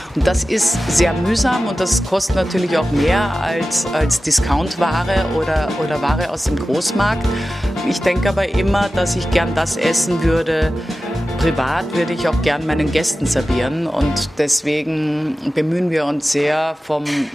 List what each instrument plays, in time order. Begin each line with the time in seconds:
0.09 muted fingered electric bass stroke, closed hi-hat
0.21 fingered electric bass D2, reed electric piano A#3 F4 A4, kick, closed hi-hat
0.35 kick, closed hi-hat
0.60 reed electric piano A#3 F4 A4, clean electric guitar A#3 F4 A4
0.73 fingered electric bass A#1, reed electric piano G2 D3, snare
0.86 fingered electric bass F#1, reed electric piano A#3 F4 A4, clean electric guitar A#3 F4 A4, snare
0.98 fingered electric bass G1, clean electric guitar G3 A#3 F4 A4, reed electric piano A#3 F4 A4, kick, closed hi-hat
1.14 snare
1.25 reed electric piano G2 D3, tenor saxophone F4, muted clean electric guitar stroke, closed hi-hat
1.38 clean electric guitar G3, reed electric piano A#3 F4 A4, kick, snare, closed hi-hat
1.51 clean electric guitar A#3 F4 A4, reed electric piano F4 A4, tenor saxophone F4, snare
1.64 reed electric piano G2 D3, clean electric guitar F3
1.75 reed electric piano A#3 F4 A4, tenor saxophone F4, muted clean electric guitar stroke, muted fingered electric bass stroke, snare, closed hi-hat
1.89 fingered electric bass A#1, clean electric guitar A#3, kick, closed hi-hat
2.02 muted clean electric guitar stroke, closed hi-hat
2.18 muted fingered electric bass stroke, closed hi-hat
2.28 fingered electric bass D2, clean electric guitar G3, reed electric piano A#3 F4 A4, kick, closed hi-hat
2.42 clean electric guitar F3, closed hi-hat
2.57 snare
2.68 clean electric guitar G3 A#3 F4 A4, reed electric piano A#3 F4 A4, closed hi-hat
2.81 fingered electric bass A#1, reed electric piano G2 D3, muted clean electric guitar stroke, snare, open hi-hat
2.93 fingered electric bass F#1, clean electric guitar F3 A#3 F4 A4, reed electric piano A#3 F4 A4, closed hi-hat
3.06 fingered electric bass G1, clean electric guitar G3 A#3 F4 A4, reed electric piano A#3 F4 A4, kick, closed hi-hat
3.22 snare, closed hi-hat
3.33 reed electric piano G2 D3, tenor saxophone F4, muted clean electric guitar stroke, closed hi-hat
3.47 clean electric guitar G3, reed electric piano A#3 F4 A4, snare, closed hi-hat
3.59 clean electric guitar A#3 F4 A4, tenor saxophone F4, snare
3.74 reed electric piano G2 D3, clean electric guitar F3, closed hi-hat
3.85 reed electric piano A#3 F4 A4, tenor saxophone F4, muted fingered electric bass stroke, muted clean electric guitar stroke, closed hi-hat
4.00 fingered electric bass A#1, clean electric guitar A#3, kick, closed hi-hat
4.12 muted clean electric guitar stroke, closed hi-hat
4.26 muted fingered electric bass stroke
4.38 fingered electric bass D2, clean electric guitar G3, reed electric piano A#3 F4 A4, kick, closed hi-hat
4.52 clean electric guitar F3, kick, closed hi-hat
4.66 snare
4.78 clean electric guitar G3 A#3 F4 A4, reed electric piano A#3 F4 A4, snare
4.90 fingered electric bass A#1, reed electric piano G2 D3, muted clean electric guitar stroke, snare, open hi-hat
5.04 fingered electric bass F#1, clean electric guitar F3 A#3 F4 A4, reed electric piano A#3 F4 A4, closed hi-hat
5.16 fingered electric bass G1, clean electric guitar G3 A#3 F4 A4, reed electric piano A#3 F4 A4, kick, closed hi-hat
5.30 snare, closed hi-hat
5.42 reed electric piano G2 D3, tenor saxophone F4, muted clean electric guitar stroke, closed hi-hat
5.56 clean electric guitar G3, reed electric piano A#3 F4 A4, kick, snare, closed hi-hat
5.68 clean electric guitar A#3 F4 A4, tenor saxophone F4, reed electric piano F4 A4, snare
5.82 reed electric piano G2 D3, clean electric guitar F3, closed hi-hat
5.93 reed electric piano A#3 F4 A4, tenor saxophone F4, muted clean electric guitar stroke, muted fingered electric bass stroke, snare, closed hi-hat
6.08 fingered electric bass A#1, clean electric guitar A#3, kick, closed hi-hat
6.20 muted clean electric guitar stroke, closed hi-hat
6.34 muted fingered electric bass stroke, closed hi-hat
6.45 fingered electric bass D2, clean electric guitar G3, reed electric piano A#3 F4 A4, kick, closed hi-hat
6.59 clean electric guitar F3, closed hi-hat
6.73 snare
6.86 clean electric guitar G3 A#3 F4 A4, reed electric piano A#3 F4 A4, closed hi-hat
6.98 fingered electric bass A#1, reed electric piano G2 D3, muted clean electric guitar stroke, snare, open hi-hat
7.12 fingered electric bass F#1, clean electric guitar F3 A#3 F4 A4, reed electric piano A#3 F4 A4, closed hi-hat
7.24 fingered electric bass G1, clean electric guitar G3 A#3 F4 A4, reed electric piano A#3 F4 A4, kick, closed hi-hat
7.38 snare, closed hi-hat
7.49 reed electric piano G2 D3, tenor saxophone F4, muted clean electric guitar stroke, closed hi-hat
7.63 clean electric guitar G3, reed electric piano A#3 F4 A4, kick, closed hi-hat
7.75 clean electric guitar A#3 F4 A4, tenor saxophone F4, snare
7.90 reed electric piano G2 D3, clean electric guitar F3
8.01 reed electric piano A#3 F4 A4, tenor saxophone F4, muted clean electric guitar stroke, muted fingered electric bass stroke, closed hi-hat
8.15 fingered electric bass A#1, clean electric guitar A#3, kick, closed hi-hat
8.27 fingered electric bass D2, muted clean electric guitar stroke, closed hi-hat
8.54 fingered electric bass A#1, clean electric guitar G3, reed electric piano A#3 F4 A4, kick, closed hi-hat
8.68 fingered electric bass G1, clean electric guitar F3, kick, closed hi-hat
8.81 snare
8.93 fingered electric bass G1, clean electric guitar G3 A#3 F4 A4, reed electric piano A#3 F4 A4, snare, closed hi-hat
9.04 fingered electric bass A#1, reed electric piano G2 D3, muted clean electric guitar stroke, snare, open hi-hat
9.18 fingered electric bass F#1, clean electric guitar F3 A#3 F4 A4, reed electric piano A#3 F4 A4, closed hi-hat
9.31 fingered electric bass G1, clean electric guitar G3 A#3 F4 A4, tonewheel organ A3 A#3 F4, reed electric piano A#3 F4 A4, kick, closed hi-hat
9.46 snare
9.58 reed electric piano G2 D3, muted clean electric guitar stroke, closed hi-hat
9.71 clean electric guitar G3, reed electric piano A#3 F4 A4, closed hi-hat
9.84 clean electric guitar A#3 F4 A4, tenor saxophone F4, reed electric piano F4 A4, snare
9.97 reed electric piano G2 D3, clean electric guitar F3, closed hi-hat
10.09 reed electric piano A#3 F4 A4, tenor saxophone F4, muted clean electric guitar stroke, muted fingered electric bass stroke, snare, closed hi-hat
10.23 fingered electric bass A#1, clean electric guitar A#3, kick, closed hi-hat
10.36 muted clean electric guitar stroke, closed hi-hat
10.49 muted fingered electric bass stroke, closed hi-hat
10.62 fingered electric bass D2, clean electric guitar G3, reed electric piano A#3 F4 A4, kick, closed hi-hat
10.76 clean electric guitar F3, closed hi-hat
10.89 snare
11.02 clean electric guitar G3 A#3 F4 A4, reed electric piano A#3 F4 A4, closed hi-hat
11.14 fingered electric bass A#1, reed electric piano G2 D3, muted clean electric guitar stroke, snare, closed hi-hat
11.28 fingered electric bass F#1, clean electric guitar F3 A#3 F4 A4, reed electric piano A#3 F4 A4, closed hi-hat
11.40 fingered electric bass G1, clean electric guitar G3 A#3 F4 A4, reed electric piano A#3 F4 A4, tonewheel organ E5, kick, closed hi-hat
11.55 snare, closed hi-hat
11.66 reed electric piano G2 D3, muted clean electric guitar stroke, closed hi-hat
11.80 clean electric guitar G3, reed electric piano A#3 F4 A4, closed hi-hat
11.91 clean electric guitar A#3 F4 A4, tenor saxophone F4, reed electric piano F4 A4, snare
12.06 reed electric piano G2 D3, clean electric guitar F3
12.18 reed electric piano A#3 F4 A4, tenor saxophone F4, muted clean electric guitar stroke, muted fingered electric bass stroke, closed hi-hat
12.31 fingered electric bass A#1, clean electric guitar A#3, kick, closed hi-hat
12.44 muted clean electric guitar stroke, snare
12.59 muted fingered electric bass stroke, snare
12.70 fingered electric bass D2, clean electric guitar G3, reed electric piano A#3 F4 A4
12.84 clean electric guitar F3, snare
12.97 reed electric piano F4 A4, snare
13.10 reed electric piano G2 D3, clean electric guitar G3
13.23 fingered electric bass A#1, reed electric piano F4 A4, muted clean electric guitar stroke, snare
13.36 fingered electric bass F#1, clean electric guitar F3, snare
13.48 fingered electric bass G1, clean electric guitar G3 A#3 F4 A4, tonewheel organ A3 A#3 F4, reed electric piano A#3 F4 A4, tenor saxophone F4, kick, snare
14.01 fingered electric bass G1, clean electric guitar G3 A#3 F4 A4, reed electric piano A#3 F4 A4, tenor saxophone F4, kick, crash